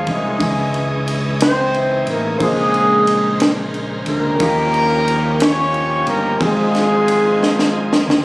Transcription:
Already playing: tonewheel organ D#3 F3 C#4 G#4, grand piano D#3 F3 A#3 C#4 G#4 D#5, horn section G#3 C#4
0.07 fingered electric bass C2, horn section G#3 D#4 E4 G#4, kick, ride
0.36 grand piano C#3 G#3 C#4 D#5
0.41 fingered electric bass C#2, tonewheel organ D#3 C#4 G#4 D#5, grand piano E3 G#4, kick, ride
0.47 tonewheel organ E3
0.74 ride
1.08 ride
1.40 horn section C4 D#4 E4 C5, snare, ride
1.74 ride
2.07 fingered electric bass A1, horn section A#3 A#4, ride
2.36 grand piano A#2 C#3 A#3 C5
2.40 fingered electric bass A#1, tonewheel organ C#3 G#3 A4 C5, grand piano G#3 F4, horn section G#3 C4 C#4 G#4, kick, ride
2.48 tonewheel organ A#4
2.74 ride
3.07 ride
3.40 snare, ride
3.74 ride
4.06 fingered electric bass D2, horn section A#3 C#4 G4 A#4, ride
4.36 grand piano D#3 A#3 C#4 D#4, ride
4.40 fingered electric bass D#2, tonewheel organ F3 C#4 D#4 G4, grand piano F4 G4, kick
4.74 ride
5.08 ride
5.40 horn section C#4 F4 G4 C#5, snare, ride
5.74 ride
6.07 fingered electric bass G1, horn section A#3 A#4, ride
6.37 fingered electric bass G#1, grand piano G#2 G#3 C4 D#4, tonewheel organ D#4, kick, ride
6.41 tonewheel organ F3 C4 G4, horn section G#3 C4 F4 G#4, grand piano F4 G#4
6.48 tonewheel organ G#4
6.75 snare, ride
7.08 ride
7.43 snare
7.59 snare
7.93 snare
8.07 fingered electric bass D2, snare

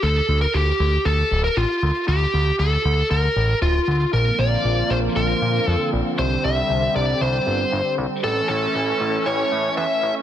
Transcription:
0.03 analog synth bass D2, lead electric guitar A4
0.29 analog synth bass D2
0.41 lead electric guitar A#4
0.54 analog synth bass D2, lead electric guitar G4
0.80 analog synth bass D2
1.05 analog synth bass D2, lead electric guitar A4
1.31 analog synth bass D1
1.44 lead electric guitar A#4
1.57 analog synth bass A1, lead electric guitar F4
1.83 analog synth bass D2
2.08 analog synth bass D2, lead electric guitar G4
2.34 analog synth bass D2
2.59 analog synth bass D2, lead electric guitar A4
2.85 analog synth bass D2
3.11 analog synth bass D2, lead electric guitar A#4
3.36 analog synth bass A1
3.62 analog synth bass D1, lead electric guitar F4
3.88 analog synth bass D2
4.13 analog synth bass A#1, analog synth pad D3 F3 A#3 C4 F4, lead electric guitar A#4
4.39 analog synth bass A#1, lead electric guitar D5
4.65 analog synth bass A#1
4.90 analog synth bass A#1, lead electric guitar C5
5.16 analog synth bass A#1, lead electric guitar A#4
5.42 analog synth bass A#2
5.66 analog synth bass F2, lead electric guitar A4
5.93 analog synth bass A#1
6.18 analog synth bass C2, analog synth pad G3, lead electric guitar C5
6.44 analog synth bass C2, lead electric guitar E5
6.70 analog synth bass C2
6.95 analog synth bass C2, lead electric guitar D5
7.21 analog synth bass C2, lead electric guitar C5
7.47 analog synth bass G1
7.72 analog synth bass G1
7.98 analog synth bass C2
8.23 analog synth bass A1, analog synth pad E3 A3 C#4, lead electric guitar A4
8.49 analog synth bass A1, lead electric guitar A4
8.75 analog synth bass A1
9.00 analog synth bass A1
9.26 analog synth bass A1, lead electric guitar C#5
9.52 analog synth bass A2
9.77 analog synth bass E2, lead electric guitar E5
10.03 analog synth bass A1

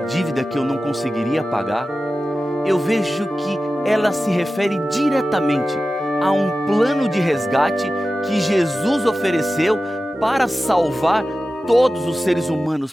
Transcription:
Already playing: bassoon A#2, french horn A#3, oboe D5, flute F5
0.03 clarinet A#4
0.28 clarinet G4
0.51 bassoon A#2, clarinet A4
0.97 clarinet G4, oboe D5, flute F5
1.43 clarinet A4
1.88 bassoon D3, french horn F4, clarinet A#4, oboe D5, flute F5
2.12 clarinet G4
2.35 clarinet F4, oboe D5, flute F5
2.83 clarinet G4
3.30 bassoon D3, french horn D4, clarinet F4
3.75 french horn C4, oboe D5, flute F5
4.20 french horn A#3
4.65 bassoon D3, french horn F#4, clarinet A4
5.11 oboe D5, flute F#5
5.55 clarinet C5
5.99 bassoon D3, french horn D4, clarinet D5
6.43 oboe D5, flute F#5
6.88 clarinet D#5
7.11 clarinet C5
7.33 bassoon G2, french horn B3, clarinet D5, oboe D5, flute F5
7.80 oboe D5, flute F5
8.04 clarinet B4
8.27 clarinet C5
8.73 bassoon G2, french horn D4, clarinet B4
9.19 french horn B3, oboe D5, flute F5
9.67 french horn D4
10.14 bassoon C2, french horn D#4, clarinet A#4
10.39 clarinet G4
10.63 clarinet A4, oboe D#5, flute A#5
10.88 clarinet F4
11.12 clarinet G4
11.63 bassoon F2, french horn C4, clarinet F4, oboe D#5, flute A5
12.16 oboe D#5, flute A5

